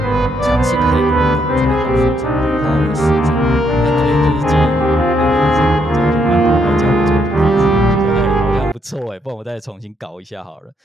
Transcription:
<<
  \new Staff \with { instrumentName = "Pipe organ" } { \time 4/4 \key c \phrygian \tempo 4 = 83 b'8 d''16 c''16 b'16 g'16 b'8 c''16 aes'16 g'8 ees'4 | \key ees \major g'8 bes'4. aes'8 g'16 f'16 aes'4 | f'8 f'4. g'4 bes'16 aes'16 g'16 f'16 | }
  \new Staff \with { instrumentName = "Pipe organ" } { \clef bass \time 4/4 \key c \phrygian << { b8 b4. c'4 d'16 c'16 bes16 aes16 | \key ees \major bes4 d'4 c'2 | bes4 aes4 g2 | } \\ { <g,, g,>8 <b,, b,>8 <ees, ees>8 <d, d>8 <c, c>8 <bes,, bes,>8 <c, c>8 <d, d>8 | <ees, ees>16 <d, d>16 <c, c>8 <bes,, bes,>16 <c, c>16 <d, d>8 <ees, ees>8 <ees, ees>8 <c, c>16 <d, d>16 <ees, ees>8 | <d, d>8 <f, f>16 <ees, ees>16 <d, d>16 <c, c>16 <d, d>8 <ees, ees>16 <c, c>16 <bes,, bes,>8 <g,, g,>4 | } >> }
>>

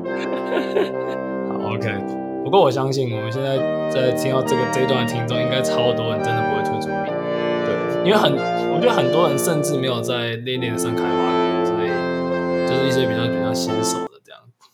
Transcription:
<<
  \new Staff \with { instrumentName = "Trumpet section" } { \time 4/4 \key bes \major \tempo 4 = 69 c''4 c''8. a'16 g'4 r8 c''16 d''16 | ees''4 bes''8. g''16 ees''4 g''8. g''16 | d''4. f''8 d''4. r8 | a'4. c''8 c''4. a'8 | }
  \new Staff \with { instrumentName = "French horn section" } { \time 4/4 \key bes \major << { f'4 e'2. | ees'1 | f'1 | f'1 | } \\ { g1 | g1 | bes1 | c'1 | } >> }
  \new Staff \with { instrumentName = "Trombone section" } { \clef bass \time 4/4 \key bes \major c4 c8. a,16 g,4 r8 c16 d16 | ees4 bes8. g16 ees4 g8. g16 | d4. f8 d4. r8 | a,4. c8 c4. a,8 | }
  \new Staff \with { instrumentName = "Tuba" } { \clef bass \time 4/4 \key bes \major c,2.~ c,8 r8 | ees,1 | bes,,2.~ bes,,8 r8 | f,1 | }
>>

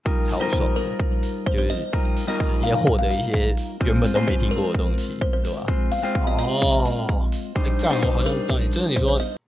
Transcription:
<<
  \new Staff \with { instrumentName = "Kalimba" } { \time 4/4 \key ees \major \tempo 4 = 128 r8. c''16 c''16 r16 bes'16 r4 r16 c''16 c''16 ees''16 r16 | r8. ees''16 r8 f''16 f''16 r16 f''16 f''16 r4 r16 | r8. c''16 c''16 r16 bes'16 r4 r16 c''16 c''16 r8 | r8 f''16 g''16 r16 ees''16 ees''8. r4. r16 |
r8. c''16 c''16 r16 bes'16 r4 r16 c''16 c''16 ees''16 r16 | }
  \new Staff \with { instrumentName = "Clean electric guitar" } { \time 4/4 \key ees \major <g ees' f' bes'>8. <g ees' f' bes'>2.~ <g ees' f' bes'>16 | <g ees' f' bes'>8. <g ees' f' bes'>2.~ <g ees' f' bes'>16 | <aes c' f' c''>8. <aes c' f' c''>2.~ <aes c' f' c''>16 | <aes c' f' c''>8. <aes c' f' c''>2.~ <aes c' f' c''>16 |
<g d' ees' c''>8. <g d' ees' c''>2.~ <g d' ees' c''>16 | }
  \new DrumStaff \with { instrumentName = "Drums" } \drummode { \time 4/4 bd8 hho8 bd8 hho8 bd8 hho8 bd8 hho8 | bd8 hho8 bd8 hho8 bd8 hho8 bd8 hho8 | bd8 hho8 bd8 hho8 bd8 hho8 bd8 hho8 | bd8 hho8 bd8 hho8 bd8 hho8 bd8 hho8 |
bd8 hho8 bd8 hho8 bd8 hho8 bd8 hho8 | }
>>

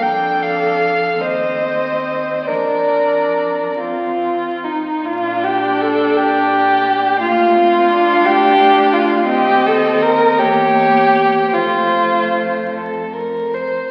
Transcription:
<<
  \new Staff \with { instrumentName = "Violin" } { \time 6/8 \key bes \major \tempo 4. = 51 g''8 f''4 ees''4. | d''4. r4. | r8 d''4. d''4 | f''8 f''4. f''4 |
ees''4. cis''4. | c''4. a'8 bes'8 c''8 | }
  \new Staff \with { instrumentName = "Violin" } { \time 6/8 \key bes \major a'4. c''4. | bes'4. f'4 ees'8 | f'8 g'8 a'8 g'4. | f'4. g'4 f'8 |
g'8 a'8 bes'8 g'4. | f'4. r4. | }
  \new Staff \with { instrumentName = "Viola" } { \time 6/8 \key bes \major d'4. c'4. | d'4. c'4 r8 | d'2. | bes8 c'8 d'2 |
c'4. bes4. | a2~ a16 r8. | }
  \new Staff \with { instrumentName = "Cello" } { \clef bass \time 6/8 \key bes \major f,4. ees,4. | f,2~ f,8 r8 | bes,4. bes,4. | d,4. d,4. |
ees,4. e,4. | f,2~ f,8 r8 | }
>>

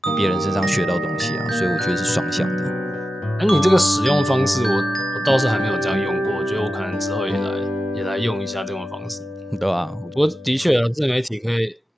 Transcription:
<<
  \new Staff \with { instrumentName = "Glockenspiel" } { \time 6/8 \key g \major \tempo 4. = 65 ees'''4 bes'''4 a'''8 g'''8 | fis'''4 r2 | d'''4 a'''4 g'''8 a'''8 | g'''4 r2 |
r2. | r2. | }
  \new Staff \with { instrumentName = "Steel-string acoustic guitar" } { \time 6/8 \key g \major << { <bes ees' g'>8 g'4 ees'4 bes8 | <d' fis' b'>8 b'2~ b'8 | <d' a'>8 a'2~ a'8 | <d' e' g'>8 g'4 e'4 d'8 |
<g b d' b'>2.~ | <g b d' b'>2. | } \\ { ees4 g4 bes,4 | b,4 fis8 c8 b,8 a,8 | g,4 g8 g,8 a,8 b,8 | c4 g4 g,4 |
g,2.~ | g,2. | } >> }
>>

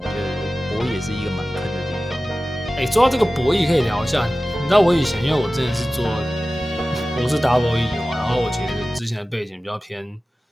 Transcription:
<<
  \new Staff \with { instrumentName = "Violin section" } { \time 4/4 \key ees \dorian \tempo 4 = 80 r1 | r1 | <ges' ges''>2 <bes' bes''>2 | }
  \new Staff \with { instrumentName = "Lead electric guitar" } { \time 4/4 \key ees \dorian c''4 bes'4 c''8. ees''8. f''8~ | f''4 ees''16 des''16 c''8~ \tuplet 3/2 { c''4 bes'8 } a'8 des''8~ | des''4. ees''4 f''16 ges''8. ees''8 | }
  \new Staff \with { instrumentName = "Grand piano" } { \time 4/4 \key ees \dorian <bes ees' ges' bes'>4 <bes ees' ges' bes'>4 <bes ees' ges' bes'>8 <bes ees' ges' bes'>8 <bes ees' ges' bes'>4 | <bes c' f' bes'>4 <bes c' f' aes'>4 <a c' f' a'>8 <a c' f' c''>8 <c a f' a'>4 | <ges bes ees' ges' bes'>4 <ges bes ees' ges' des''>4 <ges bes ees' ges' bes'>4 <ges bes ees' ges' bes'>4 | }
  \new Staff \with { instrumentName = "Grand piano" } { \clef bass \time 4/4 \key ees \dorian r1 | r1 | ees4. r2 r8 | }
  \new Staff \with { instrumentName = "Clean electric guitar" } { \time 4/4 \key ees \dorian ges8 bes8 ees'8 ges'8 bes8 ees'8 bes8 ges'8 | f,8 bes8 c'8 f'8 f,8 c'8 a8 f'8 | <ees ges'>8 bes8 ges'8 ees'8 ges'8 ees'8 ges'8 bes8 | }
  \new Staff \with { instrumentName = "Tonewheel organ" } { \clef bass \time 4/4 \key ees \dorian << { <ees ges ges'>1 | <c f f'>1 | <ees ges ges'>1 | } \\ { bes1~ | bes2 a2 | bes1 | } >> }
  \new Staff \with { instrumentName = "Fingered electric bass" } { \clef bass \time 4/4 \key ees \dorian ges,,4 ges,,2~ ges,,8 ges,,8 | f,,4 f,,4 f,,8 f,,8 a,,8 des,8 | ees,8. ees,16 ees,4. ees,8 bes,,8 ges,,8 | }
>>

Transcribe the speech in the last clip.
我觉得博弈也是一个蛮坑的地方。哎，说到这个博弈，可以聊一下。你知道我以前，因为我之前是做，我是打博弈的嘛，然后我其实之前的背景比较偏，